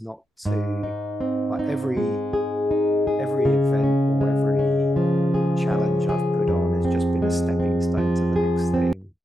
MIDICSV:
0, 0, Header, 1, 2, 480
1, 0, Start_track
1, 0, Key_signature, -4, "major"
1, 0, Tempo, 752823
1, 288, Time_signature, 4, 2, 24, 8
1, 5693, End_track
2, 0, Start_track
2, 0, Title_t, "Nylon-string guitar"
2, 0, Program_c, 0, 24
2, 290, Note_on_c, 0, 44, 62
2, 531, Note_on_c, 0, 63, 46
2, 768, Note_on_c, 0, 60, 47
2, 1007, Note_off_c, 0, 63, 0
2, 1014, Note_on_c, 0, 63, 46
2, 1255, Note_on_c, 0, 56, 55
2, 1488, Note_on_c, 0, 68, 48
2, 1719, Note_off_c, 0, 63, 0
2, 1727, Note_on_c, 0, 63, 49
2, 1956, Note_off_c, 0, 68, 0
2, 1959, Note_on_c, 0, 68, 56
2, 2200, Note_on_c, 0, 49, 66
2, 2209, Note_off_c, 0, 44, 0
2, 2260, Note_off_c, 0, 63, 0
2, 2261, Note_off_c, 0, 60, 0
2, 2445, Note_on_c, 0, 61, 48
2, 2683, Note_off_c, 0, 56, 0
2, 2683, Note_on_c, 0, 56, 52
2, 2919, Note_off_c, 0, 61, 0
2, 2926, Note_on_c, 0, 61, 49
2, 3163, Note_on_c, 0, 53, 57
2, 3404, Note_off_c, 0, 68, 0
2, 3406, Note_on_c, 0, 68, 51
2, 3633, Note_off_c, 0, 61, 0
2, 3641, Note_on_c, 0, 61, 53
2, 3881, Note_off_c, 0, 68, 0
2, 3884, Note_on_c, 0, 68, 57
2, 4125, Note_off_c, 0, 49, 0
2, 4129, Note_on_c, 0, 41, 65
2, 4178, Note_off_c, 0, 61, 0
2, 4365, Note_on_c, 0, 60, 49
2, 4602, Note_off_c, 0, 56, 0
2, 4604, Note_on_c, 0, 56, 52
2, 4834, Note_off_c, 0, 60, 0
2, 4842, Note_on_c, 0, 60, 49
2, 5082, Note_off_c, 0, 53, 0
2, 5085, Note_on_c, 0, 53, 58
2, 5326, Note_off_c, 0, 68, 0
2, 5329, Note_on_c, 0, 68, 56
2, 5563, Note_off_c, 0, 60, 0
2, 5571, Note_on_c, 0, 60, 53
2, 5693, Note_off_c, 0, 41, 0
2, 5693, Note_off_c, 0, 53, 0
2, 5693, Note_off_c, 0, 56, 0
2, 5693, Note_off_c, 0, 60, 0
2, 5693, Note_off_c, 0, 68, 0
2, 5693, End_track
0, 0, End_of_file